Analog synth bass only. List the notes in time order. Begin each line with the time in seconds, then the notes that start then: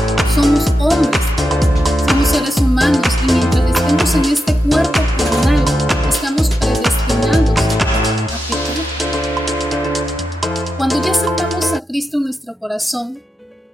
Already playing: A1
0.43 A1
0.90 D2
1.38 D2
1.51 D2
1.86 D2
2.09 D2
2.23 D2
2.81 F2
3.28 F2
3.42 F2
3.76 F2
4.00 F2
4.13 F2
4.71 D2
5.19 D2
5.32 D2
5.67 D2
5.90 D2
6.03 D2
6.62 A1
7.09 A1
7.23 A1
7.57 A1
7.81 A1
7.94 A2
8.28 D2
10.19 F2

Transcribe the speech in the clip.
somos hombres, somos seres humanos y mientras estemos en este cuerpo carnal, estamos predestinados a pecar. Cuando ya aceptamos a Cristo en nuestro corazón,